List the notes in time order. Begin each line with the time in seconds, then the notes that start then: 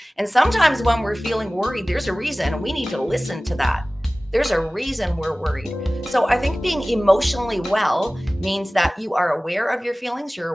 0.44 D2 A3 D4 E4 F4 C5, kick, closed hi-hat
0.85 kick, closed hi-hat
1.24 cross-stick, closed hi-hat
1.63 D2, closed hi-hat
1.88 D3, kick
2.04 D2, closed hi-hat
2.45 A3 D4 E4 F4 A4, kick, closed hi-hat
2.68 D2
2.84 muted upright bass stroke, cross-stick, closed hi-hat
3.08 C2
3.25 closed hi-hat
3.47 G#1, kick
3.64 G1, kick, closed hi-hat
4.04 kick, closed hi-hat
4.44 cross-stick, closed hi-hat
4.83 G1, closed hi-hat
5.07 G2, kick
5.23 closed hi-hat
5.46 kick
5.65 G3 C4 D4 F4 B4, closed hi-hat
5.73 C5
5.86 kick
6.03 muted upright bass stroke, cross-stick, closed hi-hat
6.29 G1
6.44 F1 G3 C4 D4 F4 A4, kick, closed hi-hat
6.84 closed hi-hat
7.24 kick, closed hi-hat
7.64 cross-stick, closed hi-hat
8.02 closed hi-hat
8.06 F1
8.27 F2, kick
8.43 closed hi-hat
8.84 F2 G3 C4 D4 F4 G#4, kick, closed hi-hat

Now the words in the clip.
And sometimes when we're feeling worried there's a reason and we need to listen to that. There's a reason we're worried. So i think being emotionally well means that you are aware of your feelings you're